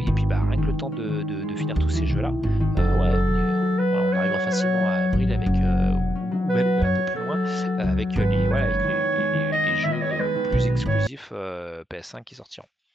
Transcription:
Already playing: harp B3
0.07 upright bass G#1, harp D#3
0.41 harp G#3
0.57 upright bass F#1, harp D#3
0.92 harp C#4
1.09 harp D#3
1.43 harp G#3
1.59 harp D#3
1.76 upright bass D#2
1.93 harp E3
2.09 upright bass B1, harp D#3
2.43 upright bass G#1, harp D#3
2.60 harp D#3
2.77 upright bass F#1, harp F#3, clarinet A4
3.11 harp C#4, clarinet A4
3.27 upright bass E1, harp F#3
3.62 harp F#4
3.78 harp F#3, clarinet B4
4.13 harp C#4, clarinet C#5
4.29 harp F#3
4.45 clarinet C#5
4.53 clarinet B4
4.60 harp F#4, clarinet C#5
4.80 harp F#3
5.13 upright bass A1, harp C#4
5.30 harp F#3
5.46 upright bass F#1
5.64 harp F#4
5.81 harp F#3
5.98 upright bass E1
6.15 harp C#4
6.32 harp F#3
6.49 clarinet B4
6.65 harp F#4
6.82 upright bass F#2, harp F#3, clarinet C#5
7.16 harp C#4, clarinet A4
7.33 harp F#3
7.67 harp F#4
7.83 upright bass C#2, harp F#3
8.16 upright bass G#1, harp G#3, clarinet B4
8.33 harp D#3
8.51 clarinet C#5
8.67 upright bass F#1, harp B3
8.84 harp D#3
9.17 harp G#3
9.34 harp D#3
9.52 clarinet D#5
9.68 harp B3
9.83 harp D#3, clarinet E5
9.91 clarinet D#5
10.02 clarinet C#5
10.11 clarinet D#5
10.18 harp G#3, clarinet B4
10.36 harp D#3
10.52 upright bass B1
10.69 harp B3
10.86 upright bass G#1, harp D#3, clarinet C#5

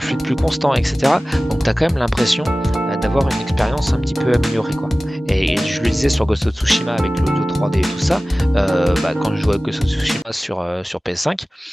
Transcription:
Already playing: tine electric piano D#3 C4 D4 A#4
0.10 tine electric piano D#3 C4 D4 A#4
0.20 muted fingered electric bass stroke, closed hi-hat
0.38 fingered electric bass C2, kick, closed hi-hat
0.48 closed hi-hat
0.76 fingered electric bass A#1, kick, closed hi-hat
0.95 closed hi-hat
1.04 snare, clap, closed hi-hat
1.32 fingered electric bass C2, tine electric piano D#3 C4 D4 A#4, kick, snare, closed hi-hat
1.51 fingered electric bass A1, closed hi-hat
1.60 fingered electric bass A#1, closed hi-hat
1.89 kick, closed hi-hat
2.08 fingered electric bass A1, closed hi-hat
2.17 tine electric piano F3 A#3 D4 A4, snare, clap, closed hi-hat
2.45 tine electric piano F3 A#3 D4 A4 D5, muted fingered electric bass stroke, kick, closed hi-hat
2.65 fingered electric bass A#1, kick, closed hi-hat
2.74 tine electric piano F3 A#3 D4 A4 F5, closed hi-hat
3.02 fingered electric bass A1, tine electric piano G5, closed hi-hat
3.21 tine electric piano A5, kick, closed hi-hat
3.31 tine electric piano A5, snare, clap, closed hi-hat
3.50 kick
3.59 fingered electric bass A#1, tine electric piano A#5, snare, closed hi-hat
3.78 fingered electric bass A#1, closed hi-hat
3.87 fingered electric bass C2, tine electric piano D#3 C4 D4 A#4, kick, closed hi-hat
4.16 tine electric piano D#3 C4 D4 A#4, closed hi-hat
4.34 fingered electric bass A#1, kick, closed hi-hat
4.43 snare, clap, closed hi-hat
4.63 tine electric piano D3 C4 D4 A#4
4.70 tine electric piano D#3, muted fingered electric bass stroke, closed hi-hat
4.91 fingered electric bass C2, kick, closed hi-hat
5.00 closed hi-hat
5.29 fingered electric bass A#1, kick, closed hi-hat
5.47 tine electric piano G4 D#5, closed hi-hat
5.57 tine electric piano D#4 C5, snare, clap, closed hi-hat
5.76 tine electric piano D4 A#4
5.85 fingered electric bass C2, tine electric piano C4 A4, kick, snare, closed hi-hat
6.04 fingered electric bass C2, tine electric piano A#3 G4, closed hi-hat
6.13 fingered electric bass D2, closed hi-hat
6.42 kick, closed hi-hat
6.60 fingered electric bass C2, closed hi-hat
6.70 tine electric piano F3 C4 D4 A4, snare, clap, closed hi-hat
6.98 tine electric piano F3 C4 D4 A4, muted fingered electric bass stroke, kick, closed hi-hat
7.17 fingered electric bass D2, kick, closed hi-hat
7.26 fingered electric bass D3, tine electric piano F3 C4 D4 A4, closed hi-hat
7.55 fingered electric bass D3, closed hi-hat
7.74 fingered electric bass D2, kick, closed hi-hat
7.83 snare, clap, closed hi-hat
8.02 fingered electric bass D3, kick
8.11 snare, closed hi-hat
8.30 fingered electric bass A#1, closed hi-hat
8.40 fingered electric bass C2, tine electric piano D#3 C4 D4 A#4, kick, closed hi-hat
8.68 tine electric piano D#3 C4 D4 A#4, closed hi-hat
8.86 fingered electric bass A#1, kick, closed hi-hat
8.96 snare, clap, closed hi-hat
9.15 tine electric piano D#3 C4 D4 A#4
9.25 muted fingered electric bass stroke, closed hi-hat
9.44 fingered electric bass C2, kick, closed hi-hat
9.53 closed hi-hat
9.81 fingered electric bass A#1, kick, closed hi-hat
10.00 closed hi-hat
10.09 snare, clap, closed hi-hat

